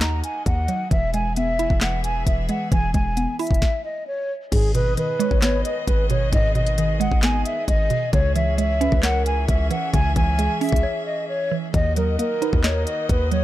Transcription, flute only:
0, 0, Header, 1, 2, 480
1, 0, Start_track
1, 0, Key_signature, 5, "minor"
1, 0, Tempo, 451128
1, 970, Time_signature, 4, 2, 24, 8
1, 14296, End_track
2, 0, Start_track
2, 0, Title_t, "Flute"
2, 0, Program_c, 0, 73
2, 5, Note_on_c, 0, 82, 81
2, 213, Note_off_c, 0, 82, 0
2, 252, Note_on_c, 0, 80, 82
2, 456, Note_off_c, 0, 80, 0
2, 493, Note_on_c, 0, 78, 91
2, 943, Note_off_c, 0, 78, 0
2, 970, Note_on_c, 0, 76, 102
2, 1175, Note_off_c, 0, 76, 0
2, 1212, Note_on_c, 0, 80, 89
2, 1417, Note_off_c, 0, 80, 0
2, 1454, Note_on_c, 0, 76, 98
2, 1904, Note_off_c, 0, 76, 0
2, 1934, Note_on_c, 0, 78, 83
2, 2138, Note_off_c, 0, 78, 0
2, 2172, Note_on_c, 0, 80, 87
2, 2376, Note_off_c, 0, 80, 0
2, 2414, Note_on_c, 0, 76, 73
2, 2618, Note_off_c, 0, 76, 0
2, 2655, Note_on_c, 0, 78, 76
2, 2858, Note_off_c, 0, 78, 0
2, 2894, Note_on_c, 0, 80, 109
2, 3097, Note_off_c, 0, 80, 0
2, 3131, Note_on_c, 0, 80, 86
2, 3582, Note_off_c, 0, 80, 0
2, 3616, Note_on_c, 0, 76, 80
2, 4065, Note_off_c, 0, 76, 0
2, 4092, Note_on_c, 0, 75, 74
2, 4297, Note_off_c, 0, 75, 0
2, 4332, Note_on_c, 0, 73, 89
2, 4597, Note_off_c, 0, 73, 0
2, 4814, Note_on_c, 0, 68, 95
2, 5017, Note_off_c, 0, 68, 0
2, 5050, Note_on_c, 0, 71, 92
2, 5255, Note_off_c, 0, 71, 0
2, 5289, Note_on_c, 0, 71, 95
2, 5741, Note_off_c, 0, 71, 0
2, 5771, Note_on_c, 0, 73, 82
2, 5976, Note_off_c, 0, 73, 0
2, 6007, Note_on_c, 0, 75, 85
2, 6214, Note_off_c, 0, 75, 0
2, 6249, Note_on_c, 0, 71, 83
2, 6455, Note_off_c, 0, 71, 0
2, 6492, Note_on_c, 0, 73, 89
2, 6696, Note_off_c, 0, 73, 0
2, 6736, Note_on_c, 0, 75, 114
2, 6939, Note_off_c, 0, 75, 0
2, 6974, Note_on_c, 0, 75, 89
2, 7424, Note_off_c, 0, 75, 0
2, 7451, Note_on_c, 0, 78, 90
2, 7656, Note_off_c, 0, 78, 0
2, 7693, Note_on_c, 0, 80, 81
2, 7897, Note_off_c, 0, 80, 0
2, 7934, Note_on_c, 0, 76, 81
2, 8138, Note_off_c, 0, 76, 0
2, 8175, Note_on_c, 0, 75, 89
2, 8624, Note_off_c, 0, 75, 0
2, 8653, Note_on_c, 0, 73, 104
2, 8857, Note_off_c, 0, 73, 0
2, 8889, Note_on_c, 0, 76, 88
2, 9095, Note_off_c, 0, 76, 0
2, 9131, Note_on_c, 0, 76, 100
2, 9582, Note_off_c, 0, 76, 0
2, 9613, Note_on_c, 0, 78, 102
2, 9817, Note_off_c, 0, 78, 0
2, 9855, Note_on_c, 0, 80, 84
2, 10058, Note_off_c, 0, 80, 0
2, 10090, Note_on_c, 0, 76, 85
2, 10295, Note_off_c, 0, 76, 0
2, 10331, Note_on_c, 0, 78, 79
2, 10536, Note_off_c, 0, 78, 0
2, 10568, Note_on_c, 0, 80, 108
2, 10774, Note_off_c, 0, 80, 0
2, 10810, Note_on_c, 0, 80, 92
2, 11262, Note_off_c, 0, 80, 0
2, 11295, Note_on_c, 0, 76, 92
2, 11744, Note_off_c, 0, 76, 0
2, 11769, Note_on_c, 0, 75, 80
2, 11974, Note_off_c, 0, 75, 0
2, 12006, Note_on_c, 0, 73, 92
2, 12272, Note_off_c, 0, 73, 0
2, 12491, Note_on_c, 0, 75, 108
2, 12696, Note_off_c, 0, 75, 0
2, 12735, Note_on_c, 0, 70, 85
2, 12938, Note_off_c, 0, 70, 0
2, 12975, Note_on_c, 0, 70, 92
2, 13424, Note_off_c, 0, 70, 0
2, 13456, Note_on_c, 0, 73, 79
2, 13659, Note_off_c, 0, 73, 0
2, 13687, Note_on_c, 0, 75, 75
2, 13893, Note_off_c, 0, 75, 0
2, 13935, Note_on_c, 0, 71, 85
2, 14138, Note_off_c, 0, 71, 0
2, 14167, Note_on_c, 0, 73, 87
2, 14296, Note_off_c, 0, 73, 0
2, 14296, End_track
0, 0, End_of_file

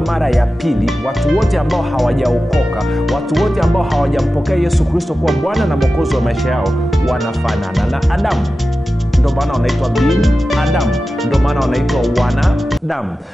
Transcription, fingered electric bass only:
0, 0, Header, 1, 2, 480
1, 0, Start_track
1, 0, Key_signature, -2, "major"
1, 0, Tempo, 550509
1, 285, Time_signature, 4, 2, 24, 8
1, 11138, End_track
2, 0, Start_track
2, 0, Title_t, "Fingered electric bass"
2, 0, Program_c, 0, 33
2, 54, Note_on_c, 0, 33, 82
2, 242, Note_off_c, 0, 33, 0
2, 289, Note_on_c, 0, 34, 104
2, 479, Note_off_c, 0, 34, 0
2, 651, Note_on_c, 0, 34, 78
2, 840, Note_off_c, 0, 34, 0
2, 1008, Note_on_c, 0, 34, 84
2, 1199, Note_off_c, 0, 34, 0
2, 1242, Note_on_c, 0, 33, 83
2, 1484, Note_off_c, 0, 33, 0
2, 1484, Note_on_c, 0, 31, 92
2, 1677, Note_off_c, 0, 31, 0
2, 1719, Note_on_c, 0, 33, 79
2, 1914, Note_off_c, 0, 33, 0
2, 1963, Note_on_c, 0, 33, 74
2, 2156, Note_off_c, 0, 33, 0
2, 2205, Note_on_c, 0, 34, 100
2, 2397, Note_off_c, 0, 34, 0
2, 2441, Note_on_c, 0, 34, 88
2, 2731, Note_off_c, 0, 34, 0
2, 2924, Note_on_c, 0, 34, 86
2, 3116, Note_off_c, 0, 34, 0
2, 3162, Note_on_c, 0, 33, 83
2, 3355, Note_off_c, 0, 33, 0
2, 3401, Note_on_c, 0, 33, 74
2, 3595, Note_off_c, 0, 33, 0
2, 3642, Note_on_c, 0, 31, 80
2, 3835, Note_off_c, 0, 31, 0
2, 3888, Note_on_c, 0, 38, 77
2, 4079, Note_off_c, 0, 38, 0
2, 4123, Note_on_c, 0, 39, 103
2, 4316, Note_off_c, 0, 39, 0
2, 4487, Note_on_c, 0, 39, 76
2, 4678, Note_off_c, 0, 39, 0
2, 4844, Note_on_c, 0, 39, 88
2, 5037, Note_off_c, 0, 39, 0
2, 5079, Note_on_c, 0, 38, 83
2, 5273, Note_off_c, 0, 38, 0
2, 5323, Note_on_c, 0, 36, 92
2, 5516, Note_off_c, 0, 36, 0
2, 5565, Note_on_c, 0, 38, 89
2, 5757, Note_off_c, 0, 38, 0
2, 5805, Note_on_c, 0, 38, 74
2, 5997, Note_off_c, 0, 38, 0
2, 6045, Note_on_c, 0, 39, 95
2, 6237, Note_off_c, 0, 39, 0
2, 6407, Note_on_c, 0, 39, 75
2, 6599, Note_off_c, 0, 39, 0
2, 6770, Note_on_c, 0, 39, 101
2, 6960, Note_off_c, 0, 39, 0
2, 6998, Note_on_c, 0, 38, 84
2, 7193, Note_off_c, 0, 38, 0
2, 7249, Note_on_c, 0, 38, 82
2, 7440, Note_off_c, 0, 38, 0
2, 7492, Note_on_c, 0, 36, 80
2, 7681, Note_off_c, 0, 36, 0
2, 7733, Note_on_c, 0, 33, 77
2, 7922, Note_off_c, 0, 33, 0
2, 7968, Note_on_c, 0, 34, 96
2, 8255, Note_off_c, 0, 34, 0
2, 8331, Note_on_c, 0, 33, 80
2, 8617, Note_off_c, 0, 33, 0
2, 8692, Note_on_c, 0, 34, 88
2, 9073, Note_off_c, 0, 34, 0
2, 9173, Note_on_c, 0, 36, 77
2, 9554, Note_off_c, 0, 36, 0
2, 9890, Note_on_c, 0, 34, 117
2, 10176, Note_off_c, 0, 34, 0
2, 10249, Note_on_c, 0, 34, 71
2, 10535, Note_off_c, 0, 34, 0
2, 10608, Note_on_c, 0, 33, 97
2, 10991, Note_off_c, 0, 33, 0
2, 11083, Note_on_c, 0, 34, 91
2, 11138, Note_off_c, 0, 34, 0
2, 11138, End_track
0, 0, End_of_file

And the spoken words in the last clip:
mara ya pili watu wote ambao hawajaokoka watu wote ambao hawajampokea yesu kristo kuwa bwana na mwokozi wa maisha yao wanafanana na adamu ndo maana wanaitwa bin adamu ndo maana wanaitwa wanadamu